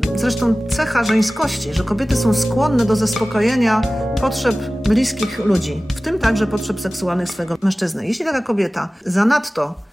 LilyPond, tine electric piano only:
\new Staff \with { instrumentName = "Tine electric piano" } { \time 6/8 \key bes \minor \tempo 4. = 58 << { r2. | r2 r16 <f'' aes''>16 <des'' f''>16 <bes' des''>16~ | <bes' des''>16 r2 r8. | r2 aes''8 f''8 | } \\ { <bes aes' des''>2. | <bes, bes aes' c''>2. | <c' des' f' ees''>2. | <c' des' ees' f' ees''>2. | } >> }